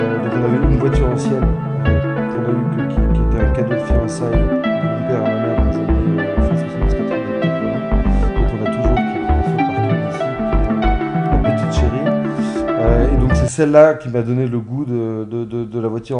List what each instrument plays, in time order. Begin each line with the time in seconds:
Already playing: ambient pad C#3 B3 A4
0.00 synth keys B4
0.18 synth arpeggio sound A3
0.26 synth keys C#5
0.32 synth arpeggio sound E4, synth keys B4
0.45 synth keys A4
0.49 synth arpeggio sound A3
0.53 synth keys B4
0.63 acid bass A1, synth arpeggio sound E4
0.80 synth arpeggio sound E4
0.86 synth keys B4
0.92 acid bass A1, synth arpeggio sound E3, ambient pad A3, synth keys A4
1.11 synth arpeggio sound C#4
1.25 synth arpeggio sound A3
1.42 acid bass A1, synth arpeggio sound E3
1.85 acid bass E2, synth arpeggio sound A3, synth keys C#5
2.04 synth arpeggio sound E4
2.16 synth arpeggio sound A3, synth keys B4
2.35 synth arpeggio sound E4
2.48 synth arpeggio sound E4
2.66 synth arpeggio sound E3
2.79 synth arpeggio sound C#4
2.97 acid bass A1, synth arpeggio sound A3
3.10 synth arpeggio sound E3
3.40 acid bass C2, ambient pad E3 C4 G4, synth keys C5
3.59 synth arpeggio sound A3
3.71 synth arpeggio sound E4, synth keys D5
3.89 acid bass C2, synth arpeggio sound A3
4.03 synth arpeggio sound E4
4.20 synth arpeggio sound E4
4.33 acid bass G1, synth arpeggio sound E3, synth keys D5
4.51 synth arpeggio sound C4
4.64 synth arpeggio sound A3, synth keys E5
4.82 synth arpeggio sound E3
5.25 synth arpeggio sound A3, synth keys E5
5.44 synth arpeggio sound E4
5.58 acid bass C2, synth arpeggio sound A3
5.75 synth arpeggio sound E4
5.89 acid bass C2, synth arpeggio sound E4
6.06 synth arpeggio sound E3
6.18 synth arpeggio sound C4, synth keys D5
6.37 acid bass C2, synth arpeggio sound A3
6.51 synth arpeggio sound E3
6.81 acid bass G1
6.99 synth arpeggio sound A3
7.11 synth arpeggio sound E4, synth keys C5
7.30 synth arpeggio sound A3
7.42 synth arpeggio sound E3, synth keys E5
7.61 synth arpeggio sound A3
7.74 synth arpeggio sound A3
7.91 acid bass G1, synth arpeggio sound A3
8.05 acid bass G1, synth arpeggio sound G3
8.22 synth arpeggio sound A4
8.36 acid bass G1, ambient pad D3 A3
8.66 synth arpeggio sound A3, synth keys E5
8.84 acid bass G1, synth arpeggio sound E4
8.96 synth arpeggio sound A3, synth keys F#5
9.15 synth arpeggio sound E4
9.29 acid bass D2, synth arpeggio sound E4
9.46 synth arpeggio sound E3
9.58 synth arpeggio sound C#4, synth keys G5
9.77 synth arpeggio sound A2
9.83 synth keys E5
9.89 synth arpeggio sound E3, synth keys D5
10.14 synth keys F#5
10.20 synth keys E5
10.39 synth arpeggio sound A3
10.53 acid bass G1, synth arpeggio sound E4
10.70 synth arpeggio sound A3
10.82 acid bass G1, synth arpeggio sound E4, synth keys F#5
11.01 synth arpeggio sound E4
11.14 synth arpeggio sound E3
11.32 acid bass G1, synth arpeggio sound C#4
11.44 synth arpeggio sound A2, synth keys E5
11.63 synth arpeggio sound E3
11.76 acid bass D2
12.06 synth arpeggio sound A3, synth keys D5
12.25 synth arpeggio sound E4
12.38 synth arpeggio sound A3
12.55 synth arpeggio sound E4
12.68 synth arpeggio sound E4, synth keys E5
12.86 acid bass G1, synth arpeggio sound E3
13.00 synth arpeggio sound C#4
13.17 synth arpeggio sound A2
13.30 acid bass D2, synth arpeggio sound E3, ambient pad A3 F4, synth keys D5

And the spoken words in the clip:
donc on avait une voiture ancienne qu'on a eu qui, était un cadeau de fiançailles de mon père à ma mère dans les années euh, fin 70, 80, début 80, et qu'on a toujours, qui, est sur le parking ici, qui est euh, la petite chérie. Euh, et donc c'est celle-là qui m'a donné le goût de, de, de, la voiture